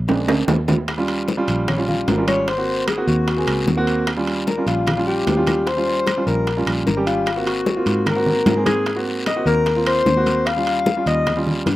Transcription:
Already playing: A#1
0.08 G#3 C4 D4, high bongo, high conga, high timbale, long guiro
0.28 D2, high bongo, high timbale, claves
0.48 D#2, low bongo, low conga, low timbale, short guiro
0.68 low bongo, low conga, low timbale, short guiro
0.88 high bongo, high conga, high timbale, long guiro, claves
0.98 G3 C#4 F4
1.08 high bongo, high conga, high timbale
1.28 high bongo, high conga, short guiro
1.37 G3 C#4 F4
1.48 A#1, high bongo, high conga, high timbale, short guiro
1.68 C#4, high bongo, high conga, low conga, high timbale, long guiro, claves
1.77 G3 C#4 F4
1.88 F4, high bongo, high conga, low conga
2.07 G#1 A#4, high bongo, low bongo, high conga, high timbale, low timbale, short guiro
2.18 G3 C#4 F4
2.28 C#5, high conga, high timbale, short guiro, claves
2.48 C5, high bongo, high timbale, long guiro
2.58 A#3 C4 F#4
2.68 high bongo, high conga
2.88 G#4, high bongo, high conga, high timbale, short guiro, claves
2.97 A#3 C4 F#4
3.07 D#2 F#4, high bongo, short guiro
3.28 high bongo, high conga, high timbale, long guiro
3.37 A#3 C4 G#4
3.47 C#2, high bongo, high conga, high timbale, claves
3.67 D#2, high bongo, low bongo, high conga, short guiro
3.77 A#3 C4 F#4
3.87 high timbale, short guiro
4.07 high bongo, high conga, high timbale, long guiro, claves
4.17 G3 C#4 F4
4.27 high bongo, high conga, high timbale
4.47 A#4, high bongo, high conga, short guiro
4.58 G3 C#4 F4
4.66 A#1 F4, high bongo, high conga, high timbale, short guiro
4.87 high bongo, high conga, low conga, high timbale, long guiro, claves
4.97 G3 C#4 F4
5.07 G4, high bongo, high conga
5.27 D#2, high bongo, low bongo, high conga, high timbale, low timbale, short guiro
5.37 G3 C#4 F4
5.47 high conga, high timbale, short guiro, claves
5.67 C5, high bongo, high conga, high timbale, long guiro
5.77 G3 C#4 F4
5.87 high bongo, high conga
6.07 high bongo, high conga, high timbale, short guiro, claves
6.17 G3 C#4 F4
6.27 A#1 A#4, high bongo, short guiro
6.47 high bongo, high conga, high timbale, long guiro
6.57 G3 C#4 F4
6.66 A#1, high bongo, high conga, high timbale, claves
6.86 G#1 A#4, high bongo, low bongo, high conga, short guiro
6.97 G3 C#4 G4
7.07 F4, high timbale, short guiro
7.26 high bongo, high conga, high timbale, long guiro, claves
7.36 A#3 C4 F#4
7.46 F#4, high bongo, high conga, high timbale
7.66 high bongo, high conga, short guiro
7.76 A#3 C4 F4
7.86 G#2, high bongo, high conga, high timbale, short guiro
8.06 A#4, high bongo, high conga, low conga, high timbale, long guiro, claves
8.16 A#3 C4 F#4
8.26 high bongo, high conga, low conga
8.46 G#2, high bongo, low bongo, high conga, high timbale, low timbale, short guiro
8.56 A#3 C4 G#4
8.66 G#4, high conga, high timbale, short guiro, claves
8.86 high bongo, high conga, high timbale, long guiro
8.96 A#3 C4 F#4
9.07 high bongo, high conga
9.26 D#5, high bongo, high conga, high timbale, short guiro, claves
9.36 A#3 C4 F#4
9.46 D#2 A#4, high bongo, short guiro
9.66 high bongo, high conga, high timbale, long guiro
9.76 A#3 C4 F4
9.86 C5, high bongo, high conga, high timbale, claves
10.06 D#2, high bongo, low bongo, high conga, short guiro
10.16 A#3 C4 F#4
10.26 high conga, high timbale, short guiro
10.46 F5, high bongo, high conga, high timbale, long guiro, claves
10.57 G3 C#4 F4
10.67 high bongo, high conga, high timbale
10.86 high bongo, high conga, short guiro
10.97 G3 C#4 F4
11.06 D#2 D#5, high bongo, high conga, high timbale, short guiro
11.26 high bongo, high conga, low conga, high timbale, long guiro, claves
11.37 G3 C#4 F4
11.47 high bongo, high conga, low conga
11.66 G2, high bongo, low bongo, high conga, high timbale, short guiro

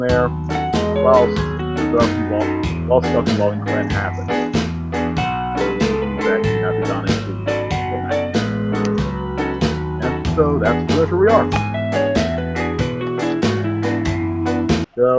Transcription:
0.09 D#2 B2 F#3, kick, closed hi-hat
0.49 C#4 D#4 F#4 A4, snare, closed hi-hat
0.55 F#5
0.73 E2 B2 G#3 D#5, snare, closed hi-hat
0.96 C#5
1.13 B2 G#3 C#4 D#4 F#4 A4 B4, snare, closed hi-hat
1.35 D#2 B2 F#3 G#4, kick, closed hi-hat
1.59 F#4
1.76 C#4 D#4 F#4 A4, closed hi-hat
1.81 D#4
1.99 F#2 B2 F#3 D#4, kick, snare, closed hi-hat
2.40 B2 F#3 C#4 D#4 F#4 A4, closed hi-hat
2.63 E2 B2, kick, closed hi-hat
3.02 B3 D4 F#4 G#4, snare, closed hi-hat
3.26 E2 G#2 C#3, snare, closed hi-hat
3.66 E2 C#3 B3 D4 F#4 G#4, closed hi-hat
3.90 E2 F#2 B2, kick, snare, closed hi-hat
4.28 B3 D4 F#4 G#4, muted fingered electric bass stroke, closed hi-hat
4.33 snare
4.53 E2 B2, kick, snare, closed hi-hat
4.92 E2 B2 B3 D4 F#4 G#4, closed hi-hat
5.17 B1 B2 F#3 F#5, kick, closed hi-hat
5.55 C#4 D#4 F#4 A4, snare, closed hi-hat
5.61 B4
5.80 C#2 B2 G#3 A4, snare, closed hi-hat
6.02 B4
6.17 B2 G#3 C#4 D#4 F#4 A4, closed hi-hat
6.25 A4
6.44 A1 B2 F#3 A4, kick, closed hi-hat
6.82 C#4 D#4 F#4 A4, closed hi-hat
7.06 G#1 B2 F#3, kick, snare, closed hi-hat
7.46 B2 F#3 C#4 D#4 F#4 A4 D5, closed hi-hat
7.70 F#1 B2 F#3 F#5, kick, closed hi-hat
8.10 C#4 D#4 F#4 A4 D5, closed hi-hat
8.33 A1 B2 G#3 B4, snare, closed hi-hat
8.72 B2 G#3 C#4 D#4 F#4 A4, closed hi-hat
8.97 C#2 B2 F#3, kick, snare, closed hi-hat
9.38 C#4 D#4 F#4 A4, closed hi-hat
9.61 D#2 B2 F#3, kick, snare, closed hi-hat
10.02 B2 F#3 C#4 D#4 F#4 A4, closed hi-hat
10.25 E2 B2, kick, closed hi-hat
10.64 B3 D4 F#4 G#4, closed hi-hat
10.87 E2 F#2 C#3, snare, closed hi-hat
11.27 E2 C#3 B3 D4 F#4 G#4, closed hi-hat
11.52 E2 G#2 B2 G#5, kick, snare, closed hi-hat
11.74 E5
11.92 B3 D4 F#4 G#4, snare, closed hi-hat
11.96 C#5
12.15 E2 B2 E5, kick, snare, closed hi-hat
12.38 B4
12.54 E2 B2 B3 D4 F#4 G#4, closed hi-hat
12.60 G#4
12.78 E2 B2 B4, kick, closed hi-hat
13.01 F#4
13.17 B3 D4 F#4 G#4, closed hi-hat
13.22 E4
13.42 E2 G#2 C#3 F#4, snare, closed hi-hat
13.64 E4
13.82 E2 C#3 B3 D4 F#4 B4, snare, closed hi-hat
14.05 E2 F#2 B2, kick, closed hi-hat
14.45 B3 D4 F#4 B4, closed hi-hat
14.69 E2 B2, kick, snare, closed hi-hat

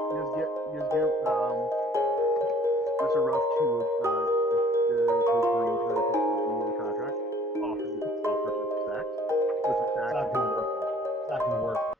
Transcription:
Already playing: G#4 D#5 C6
0.10 C5
0.33 D#5
0.56 C5
0.81 D#5
0.91 A#4 G5
1.03 C5
1.26 C5 D#5 G#5
1.50 C5
1.72 D#5
1.94 G#4 C#5 G#5
2.18 A#4
2.41 C#5
2.64 A#4
2.87 C#5
2.99 D#5 C6
3.10 A#4
3.33 C#5 A#5
3.56 A#4
3.80 C#5
4.04 G4 G5 D#6
4.27 A#4
4.51 A#4
4.74 A#4
4.98 A#4
5.08 C#5 A#5
5.21 A#4
5.27 F5 C#6
5.43 F4 F5 C6
5.67 G#4
5.90 G#4 C5
5.96 C#5 A#5
6.14 D#4 C5 G#5
6.38 G#4
6.61 C5
6.85 G#4
7.09 C5
7.32 G#4
7.55 D#4
7.79 G4
8.01 G4 D#5
8.24 G#4 D#5 C6
8.48 C5
8.71 D#5
8.94 C5
9.18 D#5
9.29 A#4 G5
9.42 C5
9.64 C5 D#5 G#5
9.88 C5
10.11 D#5
10.35 G4 G5 D#6
10.58 C#5
10.82 D#5
11.05 C#5
11.29 D#5
11.40 D#5 C6
11.51 C#5
11.75 D#5 G5 C#6

